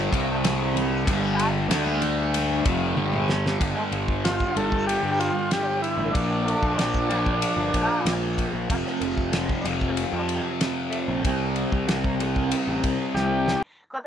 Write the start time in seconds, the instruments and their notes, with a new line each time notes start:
Already playing: distorted electric guitar G2 D3 G3, tanpura G2 D3 G3
0.12 picked electric bass C2, distorted electric guitar C3 G3 C4, kick, ride
0.44 snare, ride
0.55 tanpura D3
0.75 ride, high conga, low conga
1.06 picked electric bass G1, distorted electric guitar G2 D3 G3, kick, ride
1.16 tanpura G3
1.39 ride
1.69 picked electric bass D2, distorted electric guitar D3 A3 D4, snare, ride
1.77 tanpura G3
1.87 high conga
2.02 ride, low conga
2.34 ride, high conga
2.41 tanpura G2
2.65 picked electric bass F1, distorted electric guitar F2 C3 F3, kick, ride
2.96 picked electric bass G1, distorted electric guitar G2 D3 G3, high tom, high conga
3.02 tanpura D3
3.13 mid tom, high conga
3.28 snare, low conga
3.45 snare, low conga
3.60 picked electric bass G1, distorted electric guitar G2 D3 G3, kick, ride
3.91 picked electric bass G1, ride
4.08 kick
4.25 transistor combo organ F4, snare, ride
4.40 kick
4.56 picked electric bass G1, distorted electric guitar G2 D3 G3, transistor combo organ A4, ride
4.72 kick
4.87 transistor combo organ G4, ride
5.03 picked electric bass G2
5.12 transistor combo organ G4
5.19 transistor combo organ F4, ride
5.51 transistor combo organ G4, snare, ride
5.82 transistor combo organ E4, ride
5.98 picked electric bass A1
6.13 picked electric bass A#1, distorted electric guitar A#2 F3 A#3, transistor combo organ D4, kick, ride
6.48 ride
6.63 picked electric bass A#1, kick
6.79 picked electric bass A#1, snare, ride
6.94 kick
7.09 distorted electric guitar A#2 F3 A#3, ride
7.26 kick
7.42 ride
7.57 picked electric bass G1
7.74 picked electric bass A#1, kick, ride
8.05 picked electric bass A#1, snare, ride
8.38 kick, ride
8.53 picked electric bass A#1
8.70 picked electric bass F1, distorted electric guitar F2 C3 F3, kick, ride
8.86 snare
9.01 picked electric bass F1, ride
9.18 kick
9.33 snare, ride
9.49 kick
9.64 picked electric bass F1, distorted electric guitar C3 F3, ride
9.69 distorted electric guitar F2
9.81 kick
9.97 ride
10.13 picked electric bass F2
10.29 ride
10.61 snare, ride
10.92 ride
11.08 picked electric bass A#1
11.23 picked electric bass C2, distorted electric guitar C3 G3 C4, kick, ride
11.56 ride
11.72 picked electric bass C2, kick
11.88 picked electric bass C2, snare, ride
12.04 kick
12.19 distorted electric guitar C3 G3 C4, ride
12.36 kick
12.51 ride
12.68 picked electric bass A1
12.84 picked electric bass C2, kick, ride
13.14 picked electric bass C2, transistor combo organ G4, snare
13.48 snare